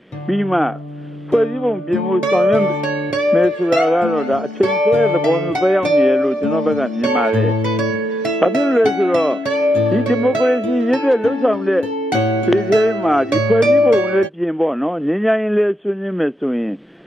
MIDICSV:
0, 0, Header, 1, 4, 480
1, 0, Start_track
1, 0, Tempo, 600601
1, 101, Time_signature, 4, 2, 24, 8
1, 11426, End_track
2, 0, Start_track
2, 0, Title_t, "Resonator guitar played with a steel bar"
2, 0, Program_c, 0, 25
2, 1781, Note_on_c, 0, 74, 70
2, 2230, Note_off_c, 0, 74, 0
2, 2265, Note_on_c, 0, 73, 66
2, 2495, Note_off_c, 0, 73, 0
2, 2499, Note_on_c, 0, 74, 76
2, 2818, Note_off_c, 0, 74, 0
2, 2818, Note_on_c, 0, 73, 76
2, 2949, Note_off_c, 0, 73, 0
2, 2975, Note_on_c, 0, 78, 79
2, 3702, Note_on_c, 0, 74, 65
2, 3721, Note_off_c, 0, 78, 0
2, 4185, Note_off_c, 0, 74, 0
2, 4188, Note_on_c, 0, 76, 71
2, 4433, Note_off_c, 0, 76, 0
2, 4436, Note_on_c, 0, 78, 82
2, 4675, Note_on_c, 0, 74, 79
2, 4676, Note_off_c, 0, 78, 0
2, 5620, Note_off_c, 0, 74, 0
2, 5623, Note_on_c, 0, 73, 77
2, 6105, Note_off_c, 0, 73, 0
2, 6108, Note_on_c, 0, 71, 66
2, 6217, Note_off_c, 0, 71, 0
2, 6223, Note_on_c, 0, 73, 70
2, 6592, Note_on_c, 0, 76, 75
2, 6593, Note_off_c, 0, 73, 0
2, 6820, Note_off_c, 0, 76, 0
2, 6830, Note_on_c, 0, 76, 66
2, 7073, Note_off_c, 0, 76, 0
2, 7077, Note_on_c, 0, 78, 81
2, 7303, Note_off_c, 0, 78, 0
2, 7306, Note_on_c, 0, 76, 64
2, 7551, Note_off_c, 0, 76, 0
2, 7557, Note_on_c, 0, 74, 77
2, 7908, Note_off_c, 0, 74, 0
2, 7908, Note_on_c, 0, 73, 77
2, 8036, Note_off_c, 0, 73, 0
2, 8039, Note_on_c, 0, 73, 57
2, 8270, Note_on_c, 0, 76, 72
2, 8277, Note_off_c, 0, 73, 0
2, 8713, Note_off_c, 0, 76, 0
2, 8736, Note_on_c, 0, 69, 54
2, 9425, Note_off_c, 0, 69, 0
2, 9686, Note_on_c, 0, 78, 92
2, 10164, Note_off_c, 0, 78, 0
2, 10167, Note_on_c, 0, 76, 80
2, 10620, Note_off_c, 0, 76, 0
2, 10645, Note_on_c, 0, 73, 82
2, 10883, Note_off_c, 0, 73, 0
2, 10886, Note_on_c, 0, 74, 92
2, 11125, Note_off_c, 0, 74, 0
2, 11128, Note_on_c, 0, 73, 80
2, 11426, Note_off_c, 0, 73, 0
2, 11426, End_track
3, 0, Start_track
3, 0, Title_t, "Steel-string acoustic guitar"
3, 0, Program_c, 1, 25
3, 96, Note_on_c, 1, 50, 49
3, 1055, Note_on_c, 1, 62, 46
3, 1539, Note_on_c, 1, 57, 52
3, 1991, Note_off_c, 1, 62, 0
3, 1993, Note_off_c, 1, 57, 0
3, 2007, Note_off_c, 1, 50, 0
3, 2016, Note_on_c, 1, 50, 61
3, 2024, Note_on_c, 1, 62, 47
3, 2029, Note_on_c, 1, 66, 50
3, 2036, Note_on_c, 1, 69, 54
3, 2501, Note_off_c, 1, 50, 0
3, 2742, Note_off_c, 1, 62, 0
3, 2746, Note_on_c, 1, 62, 49
3, 3209, Note_on_c, 1, 57, 52
3, 3695, Note_off_c, 1, 69, 0
3, 3699, Note_on_c, 1, 69, 60
3, 3916, Note_off_c, 1, 62, 0
3, 3918, Note_off_c, 1, 66, 0
3, 3931, Note_on_c, 1, 50, 59
3, 3938, Note_on_c, 1, 62, 54
3, 3941, Note_on_c, 1, 66, 49
3, 3945, Note_off_c, 1, 69, 0
3, 3948, Note_on_c, 1, 69, 61
3, 4408, Note_off_c, 1, 50, 0
3, 4648, Note_off_c, 1, 62, 0
3, 4657, Note_on_c, 1, 62, 48
3, 5134, Note_off_c, 1, 57, 0
3, 5137, Note_on_c, 1, 57, 50
3, 5621, Note_off_c, 1, 69, 0
3, 5624, Note_on_c, 1, 69, 61
3, 5831, Note_off_c, 1, 62, 0
3, 5833, Note_off_c, 1, 66, 0
3, 5856, Note_on_c, 1, 45, 65
3, 5862, Note_on_c, 1, 64, 47
3, 5866, Note_off_c, 1, 69, 0
3, 5866, Note_on_c, 1, 69, 62
3, 6340, Note_off_c, 1, 45, 0
3, 6586, Note_off_c, 1, 64, 0
3, 6589, Note_on_c, 1, 64, 52
3, 7063, Note_off_c, 1, 57, 0
3, 7067, Note_on_c, 1, 61, 52
3, 7552, Note_off_c, 1, 69, 0
3, 7555, Note_on_c, 1, 69, 58
3, 7786, Note_on_c, 1, 45, 61
3, 7788, Note_off_c, 1, 64, 0
3, 7792, Note_on_c, 1, 64, 54
3, 7797, Note_off_c, 1, 69, 0
3, 7801, Note_on_c, 1, 69, 58
3, 8250, Note_off_c, 1, 45, 0
3, 8490, Note_off_c, 1, 64, 0
3, 8500, Note_on_c, 1, 64, 50
3, 8977, Note_off_c, 1, 61, 0
3, 8980, Note_on_c, 1, 61, 49
3, 9443, Note_off_c, 1, 69, 0
3, 9452, Note_on_c, 1, 69, 61
3, 9667, Note_off_c, 1, 69, 0
3, 9670, Note_off_c, 1, 61, 0
3, 9670, Note_off_c, 1, 64, 0
3, 9690, Note_on_c, 1, 45, 73
3, 9695, Note_on_c, 1, 64, 60
3, 9702, Note_on_c, 1, 67, 65
3, 9708, Note_on_c, 1, 73, 68
3, 9931, Note_off_c, 1, 64, 0
3, 9934, Note_on_c, 1, 64, 59
3, 10175, Note_off_c, 1, 67, 0
3, 10178, Note_on_c, 1, 67, 55
3, 10646, Note_off_c, 1, 45, 0
3, 10649, Note_on_c, 1, 45, 61
3, 10891, Note_off_c, 1, 64, 0
3, 10901, Note_on_c, 1, 64, 49
3, 11126, Note_off_c, 1, 67, 0
3, 11135, Note_on_c, 1, 67, 54
3, 11159, Note_off_c, 1, 73, 0
3, 11361, Note_off_c, 1, 67, 0
3, 11370, Note_on_c, 1, 67, 63
3, 11426, Note_off_c, 1, 45, 0
3, 11426, Note_off_c, 1, 64, 0
3, 11426, Note_off_c, 1, 67, 0
3, 11426, End_track
4, 0, Start_track
4, 0, Title_t, "Muted steel-string acoustic guitar strokes"
4, 2502, Note_on_c, 9, 29, 53
4, 2582, Note_off_c, 9, 29, 0
4, 3454, Note_on_c, 9, 29, 55
4, 3534, Note_off_c, 9, 29, 0
4, 4414, Note_on_c, 9, 29, 52
4, 4494, Note_off_c, 9, 29, 0
4, 5371, Note_on_c, 9, 29, 58
4, 5451, Note_off_c, 9, 29, 0
4, 6343, Note_on_c, 9, 29, 56
4, 6423, Note_off_c, 9, 29, 0
4, 7301, Note_on_c, 9, 29, 54
4, 7381, Note_off_c, 9, 29, 0
4, 8260, Note_on_c, 9, 29, 50
4, 8339, Note_off_c, 9, 29, 0
4, 9217, Note_on_c, 9, 29, 53
4, 9297, Note_off_c, 9, 29, 0
4, 11426, End_track
0, 0, End_of_file